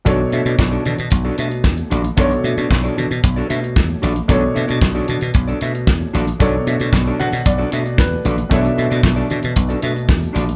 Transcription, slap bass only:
\new Staff \with { instrumentName = "Slap bass" } { \clef bass \time 4/4 \key b \minor \tempo 4 = 114 b,,8 b,16 b,16 b,,8 b,16 b,16 b,,8 b,8 e,8 ais,,8 | b,,8 b,16 b,16 b,,8 b,16 b,16 b,,8 b,8 e,8 ais,,8 | b,,8 b,16 b,16 b,,8 b,16 b,16 b,,8 b,8 e,8 ais,,8 | b,,8 b,16 b,16 b,,8 b,16 b,16 b,,8 b,8 e,8 ais,,8 |
b,,8 b,16 b,16 b,,8 b,16 b,16 b,,8 b,8 e,8 ais,,8 | }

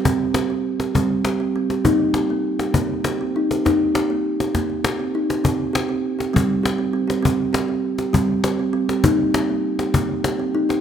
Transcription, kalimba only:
\new Staff \with { instrumentName = "Kalimba" } { \time 6/8 \key c \minor \tempo 4. = 67 << { r8 g'16 c'8 g'16 c'8 g'16 c'8 g'16 | bes8 g'16 bes8 g'16 r8 g'16 c'8 g'16 | bes8 g'16 bes8 g'16 r8 g'16 c'8 g'16 | c'8 g'16 c'8 g'16 c'8 g'16 c'8 g'16 |
c'8 g'16 c'8 g'16 c'8 g'16 c'8 g'16 | bes8 g'16 bes8 g'16 r8 g'16 c'8 g'16 | } \\ { c'4. g4 c'8 | ees'4. bes4 ees'8 | ees'4. bes4 ees'8 | r4. g4 c'8 |
r4. g4 c'8 | ees'4. bes4 ees'8 | } >> }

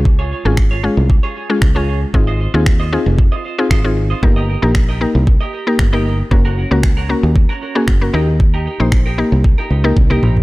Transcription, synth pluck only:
\new Staff \with { instrumentName = "Synth pluck" } { \time 4/4 \key ees \mixolydian \tempo 4 = 115 <aes des' f' aes'>8 r16 <aes des' f' aes'>8 r16 <aes des' f' aes'>4 r16 <aes des' f' aes'>16 r16 <aes des' f' aes'>8 r16 | <c' ees' f' aes'>8 r16 <c' ees' f' aes'>8 r16 <c' ees' f' aes'>4 r16 <c' ees' f' aes'>16 r16 <c' ees' f' aes'>8 r16 | <bes ees' g' bes'>8 r16 <bes ees' g' bes'>8 r16 <bes ees' g' bes'>4 r16 <bes ees' g' bes'>16 r16 <bes ees' g' bes'>8 r16 | <bes des' ges' bes'>8 r16 <bes des' ges' bes'>8 r16 <bes des' ges' bes'>4 r16 <bes des' ges' aes'>16 r16 <bes des' ges' bes'>16 <bes ees' g' bes'>8~ |
<bes ees' g' bes'>8 r16 <bes ees' g' c''>8 r16 <bes ees' g' bes'>4 r16 <bes ees' g' bes'>16 r16 <bes ees' g' bes'>8 r16 | }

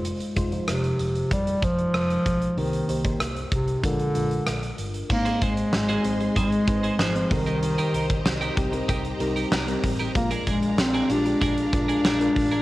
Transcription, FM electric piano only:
<<
  \new Staff \with { instrumentName = "FM electric piano" } { \time 4/4 \key aes \lydian \tempo 4 = 95 <aes ees' f' c''>8 <aes ees' f' c''>16 <f ees' f' c''>2 r4 r16 | <bes ees' g' c''>8 <bes ees' g' c''>16 <bes ees' g' c''>4~ <bes ees' g' c''>16 <aes d' f' bes'>8 <aes d' f' bes'>4. | <aes c' ees' c''>4. <aes c' ees' c''>16 <aes c' ees' c''>8. <aes c' ees' ces'' c''>8. <aes c' ees' c''>16 <g c' ees' a' bes'>8~ | <g c' ees' a' bes'>4. <g c' ees' g'>16 <g c' ees' bes'>8. <g c' ees' bes'>8. <g c' ees' bes'>8. |
<aes d' f' bes'>4. <aes d' f' g'>16 <aes d' f' g'>8. <aes d' f' bes'>8. <aes d' f' bes'>8. | }
  \new Staff \with { instrumentName = "FM electric piano" } { \clef bass \time 4/4 \key aes \lydian r1 | c4. r8 bes,4. r8 | aes,4. r2 c8~ | c4 r2. |
bes,4. r2 r8 | }
>>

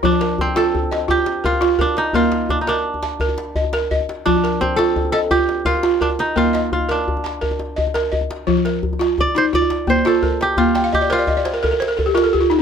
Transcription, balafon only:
\new Staff \with { instrumentName = "Balafon" } { \time 12/8 \key f \mixolydian \tempo 4. = 114 << { <f' bes'>8 bes'4. r8 ees''4. bes'4 bes'4 | bes'4. r4 a''4. ees''4 ees''4 | f'8 bes'4. r8 ees''4. bes'4 bes'4 | bes'8 ees''4. r8 a''4. ees''4 ees''4 |
f'8 bes'4. r8 ees'4. bes4 bes'4~ | bes'8 g''16 f''16 ees''16 d''16 c''16 d''16 ees''16 d''16 c''16 bes'16 a'16 bes'16 c''16 bes'16 a'16 g'16 f'16 a'16 g'16 f'16 ees'8 | } \\ { f4 r8 f'4 r8 f'4 r8 f'4 r8 | bes4 r8 bes'4 r8 bes'4 r8 bes'4 r8 | f4 r8 f'4 r8 f'4 r8 f'4 r8 | bes4 r8 bes'4 r8 bes'4 r8 bes'4 r8 |
f4 r8 f'4 r8 f'4 r8 f'4 r8 | bes4 r8 bes'4 r8 bes'4 r8 bes'4 r8 | } >> }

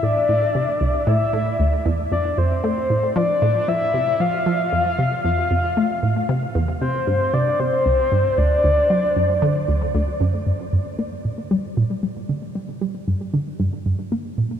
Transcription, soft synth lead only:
\new Staff \with { instrumentName = "Soft synth lead" } { \time 4/4 \key d \minor \tempo 4 = 115 d''2 e''4. r8 | d''8 c''8 c''4 d''4 e''4 | f''2 f''4. r8 | r4 c''4 d''8 c''4. |
d''2. r4 | \key g \minor r1 | r1 | }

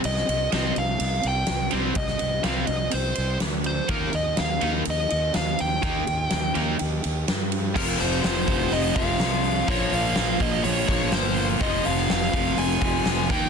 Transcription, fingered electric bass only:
\new Staff \with { instrumentName = "Fingered electric bass" } { \clef bass \time 4/4 \key c \phrygian \tempo 4 = 124 c,8 c,8 c,8 c,8 c,8 c,8 c,8 c,8 | c,8 c,8 c,8 c,8 c,8 c,8 d,4 | ees,8 ees,8 ees,8 ees,8 ees,8 ees,8 ees,8 ees,8 | ees,8 ees,8 ees,8 ees,8 ees,8 ees,8 g,4 |
f,,8 f,,8 f,,8 f,,8 f,,8 f,,8 c,4 | bes,,8 bes,,8 bes,,8 bes,,8 bes,,8 bes,,8 g,,4 | f,,8 f,,8 f,,8 f,,8 f,,8 f,,8 f,,8 ees,8 | }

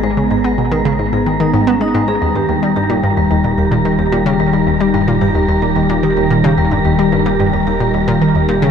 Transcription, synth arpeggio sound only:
\new Staff \with { instrumentName = "Synth arpeggio sound" } { \clef bass \time 4/4 \key dis \phrygian \tempo 4 = 110 gis,16 cis16 gis,16 b16 b,16 dis16 cis16 gis,16 gis,16 dis16 dis16 gis,16 b16 gis16 gis,16 gis,16 | dis,16 g,16 dis,16 g16 g,16 ais,16 g,16 dis,16 dis,16 ais,16 dis,16 ais,16 dis16 dis,16 ais,16 cis16 | dis,16 g,16 dis,16 g16 g,16 ais,16 g,16 dis,16 dis,16 ais,16 dis,16 ais,16 dis16 dis,16 ais,16 cis16 | dis,16 g,16 dis,16 g16 g,16 ais,16 g,16 dis,16 dis,16 ais,16 dis,16 ais,16 dis16 dis,16 ais,16 cis16 | }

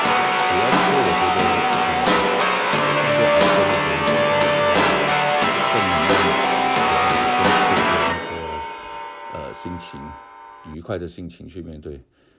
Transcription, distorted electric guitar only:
\new Staff \with { instrumentName = "Distorted electric guitar" } { \clef bass \time 4/4 \key b \phrygian \tempo 4 = 89 <b, fis b>2.~ <b, fis b>8 <b, fis b>8 | <d a d'>2.~ <d a d'>8 <d a d'>8 | <c g c'>2 <b, fis b>4. <e, b, e>8 | r1 | }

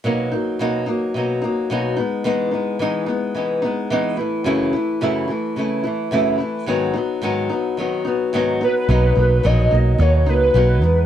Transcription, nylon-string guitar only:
\new Staff \with { instrumentName = "Nylon-string guitar" } { \time 4/4 \key b \major \tempo 4 = 108 <b, fis ais dis'>8 <fis ais dis'>8 <b, fis ais dis'>8 <fis ais dis'>8 <b, fis ais dis'>8 <fis ais dis'>8 <b, fis ais dis'>8 <gis b dis'>8 | <e gis b dis'>8 <gis b dis'>8 <e gis b dis'>8 <gis b dis'>8 <e gis b dis'>8 <gis b dis'>8 <e gis b dis'>8 <e a e'>8 | <fis, cis e a e'>8 <e a e'>8 <fis, cis e a e'>8 <e a e'>8 <cis e a e'>8 <e a e'>8 <fis, cis e a e'>8 <e a e'>8 | <gis, dis fis b dis'>8 <fis b dis'>8 <gis, dis fis b dis'>8 <fis b dis'>8 <dis fis b dis'>8 <fis b dis'>8 <gis, dis fis b dis'>8 <fis b dis'>8 |
<b, fis ais dis'>8 <fis ais dis'>8 <b, fis ais dis'>8 <fis ais dis'>8 <b, fis ais dis'>8 <fis ais dis'>8 <b, fis ais dis'>8 <gis b dis'>8 | }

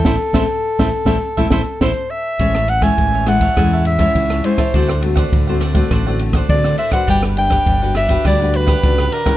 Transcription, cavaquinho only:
\new Staff \with { instrumentName = "Cavaquinho" } { \time 4/4 \key a \minor \tempo 4 = 102 <a' c'' e''>16 r16 <a' c'' e''>16 r8 <a' c'' e''>16 r16 <a' c'' e''>16 r16 <a' c'' e''>16 <a' c'' e''>16 r16 <a' c'' e''>16 r8. | \key a \major <gis' cis'' e'' a''>16 <cis'' e'' a''>16 r16 <cis'' e'' a''>8 <cis'' e'' a''>16 <gis' cis'' e'' a''>16 <cis'' e'' a''>16 <gis' cis'' e'' a''>16 <cis'' e'' a''>16 r16 <cis'' e'' a''>8 <cis'' e'' a''>16 <gis' cis'' e'' a''>16 <cis'' e'' a''>16 | <d' c'' d'' fis''>16 <c'' d'' fis''>16 r16 <c'' d'' fis''>8 <c'' d'' fis''>16 <d' c'' d'' fis''>16 <c'' d'' fis''>16 <d' c'' d'' fis''>16 <c'' d'' fis''>16 r16 <c'' d'' fis''>8 <c'' d'' fis''>16 <d' c'' d'' fis''>16 <c'' d'' fis''>16 | <d' g' b' fis''>16 <g' b' fis''>16 r16 <g' b' fis''>8 <g' b' fis''>16 <d' g' b' fis''>16 <g' b' fis''>16 <d' g' b' fis''>16 <g' b' fis''>16 r16 <g' b' fis''>8 <g' b' fis''>16 <d' g' b' fis''>16 <g' b' fis''>16 | }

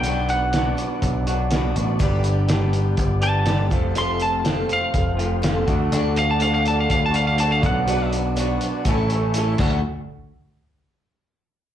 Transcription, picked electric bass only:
\new Staff \with { instrumentName = "Picked electric bass" } { \clef bass \time 4/4 \key b \minor \tempo 4 = 122 b,,4. r8 b,,4. a,,8 | g,,2 g,,4. f,,8~ | f,,4. r8 f,,4. d,8 | d,2 d,4. b,,8~ |
b,,4. r8 a,,4. d,8 | r1 | }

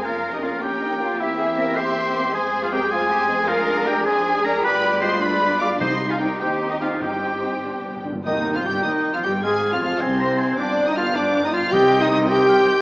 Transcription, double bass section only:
\new Staff \with { instrumentName = "Double bass section" } { \clef bass \time 6/8 \key f \minor \tempo 4. = 104 f,2. | e,2. | f,2.~ | \key c \minor f,2. |
g,,2. | c,4. ees,4. | g,2~ g,8 r8 | ees,8. r16 g,,8 ees,8. r16 g,,8 |
aes,,8. r16 f,,8 c,4. | g,,2. | c,2. | }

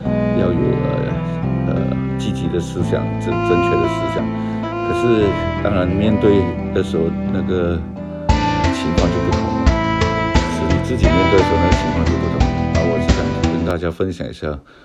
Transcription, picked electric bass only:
\new Staff \with { instrumentName = "Picked electric bass" } { \clef bass \time 4/4 \key a \minor \tempo 4 = 87 b,,2 c,2 | a,,2.~ a,,8 e,,8~ | e,,2.~ e,,8 r8 | a,,8 r8 a,,8 a,8 a,,4 e,8 f,,8 |
e,,4 e,,8 e,,8 e,,4 g,,8 e,8 | }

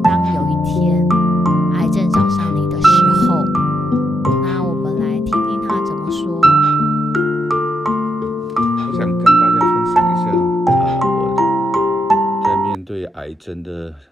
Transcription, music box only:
\new Staff \with { instrumentName = "Music box" } { \time 3/4 \key c \mixolydian \tempo 4 = 85 a''4. d'''8 c'''4 | d'''4 e'''4 d'''4 | c'''4. d'''8 c'''4 | e'''4 f'''8 d'''8 c'''4 |
d'''4 e'''8 bes''8 a''4 | g''8 c'''8 bes''8 c'''8 a''8 bes''8 | }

